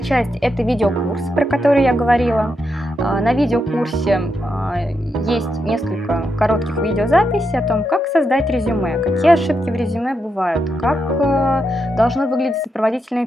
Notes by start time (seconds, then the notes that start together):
Already playing: C#4 F4 G#4 A#4
0.01 A#1
0.42 A#1
0.82 F2 C#4 F4 G#4 A#4
0.95 C#4 F4 G#4 A#4
1.36 C#4 F4 G#4 A#4
1.50 A#2
1.77 A#1 C#4 F4 G#4 A#4
1.90 D#2 A#3 D#4 F#4 A#4
2.17 D#2
2.58 D#2
2.98 A#1 A#3 D#4 F#4 C#5
3.12 A#3 D#4 F#4 G#4
3.52 A#3 D#4 F#4 A#4
3.66 D#3
3.93 D#2 A#3 D#4 F#4 A#4
4.06 G#1 B3 D#4 G#4 B4
4.34 G#1
4.74 G#1
5.14 D#2 B3 D#4 G#4 B4
5.28 B3 D#4 G#4 B4
5.68 B3 D#4 G#4 C#5
5.82 G#2
6.09 G#1 B3 D#4 G#4 B4
6.23 G#1
6.50 D#2 A#3 D#4 F#4 A#4
6.77 A#3 D#4 F#4 A#4
6.90 A#1 A#3 D#4 F#4 A#4
7.31 F5
7.58 D#5
7.85 C#5
8.39 C#2 D#5
8.66 B1 B3 D#4 F#4 B4
8.93 B4
9.06 F#2 B3 D#4 F#4 B4
9.33 B3 D#4 F#4 B4
9.47 B4
10.55 D#2 A#3 D#4 F#4 A#4
10.82 D#2 A#4
11.09 A#3 D#4 F#4 A#4 C#5
11.23 A#1 A#3 D#4 F#4 A#4
11.37 D#5
11.64 F#5
12.18 D#5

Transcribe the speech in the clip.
часть– это видеокурс, про который я говорила. А, на видеокурсе а, есть несколько коротких видеозаписей о том, как создать резюме, какие ошибки в резюме бывают, как а, должно выглядеть сопроводительное